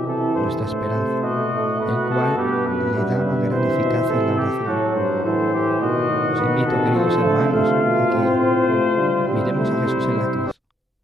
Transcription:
0.06 bass trombone C3, euphonium E3, cornet A4, trumpet A4
0.35 bass trombone G2, cornet C5
0.64 bass trombone A2, euphonium A3, trumpet A4, cornet C5
0.94 bass trombone C3
1.22 bass trombone B2, trumpet F#4, cornet D#5
1.52 bass trombone A2
1.80 bass trombone B2, trumpet F#4, cornet B4
2.09 cornet A4
2.38 bass trombone G2, euphonium B3, trumpet G4, cornet B4
2.66 bass trombone F#2, trumpet B4
2.95 bass trombone G2, euphonium G3, trumpet B4, cornet E5
3.24 bass trombone D3
3.51 bass trombone C3, euphonium E3, trumpet C5, cornet E5
3.81 bass trombone B2
4.09 bass trombone C3, euphonium E3, trumpet A4
4.38 trumpet G4
4.66 bass trombone A2, euphonium F#3, trumpet F#4, cornet A4
4.96 bass trombone G2, cornet C5
5.24 bass trombone A2, euphonium E3, trumpet A4, cornet C5
5.53 trumpet G4
5.81 bass trombone B2, euphonium D#3, trumpet F#4, cornet D#5
6.10 bass trombone A2
6.38 bass trombone B2, cornet B4
6.66 bass trombone C3, cornet A4
6.95 bass trombone F3, euphonium F3, trumpet A4, cornet C5
7.24 bass trombone D3, euphonium A3
7.53 bass trombone C3, euphonium A3, trumpet F4, cornet F5
7.81 bass trombone B2
8.11 bass trombone A2, euphonium C4, cornet C5
8.40 bass trombone A2
8.68 bass trombone C3, euphonium A3
8.98 bass trombone D3, euphonium G3
9.27 bass trombone C3, euphonium G3, trumpet E4, cornet C5
9.57 euphonium A3
9.87 euphonium G3
10.18 euphonium C4
10.47 bass trombone G3, euphonium B3, trumpet D4, cornet D5

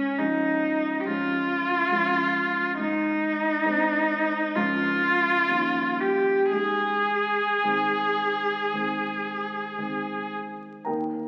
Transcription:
Already playing: grand piano G#2, cello C#4
0.18 grand piano F3 G#3 C#4, cello D#4
1.00 cello G4
1.06 grand piano F3 G#3 C#4, cello F4
1.91 grand piano F3 G#3 C#4
2.78 grand piano G#2, cello D#4
3.65 grand piano G#3 C4
4.55 grand piano C#2 F3 G#3 C#4, cello F4
5.48 grand piano D#2 F3 G3 C#4
6.00 cello G4
6.51 grand piano G#2, cello G#4
7.64 grand piano D#3 G#3 C4
8.73 grand piano D#3 G#3 C4
9.78 grand piano D#3 G#3 C4
10.85 grand piano D#2 A#4 G5 A#5

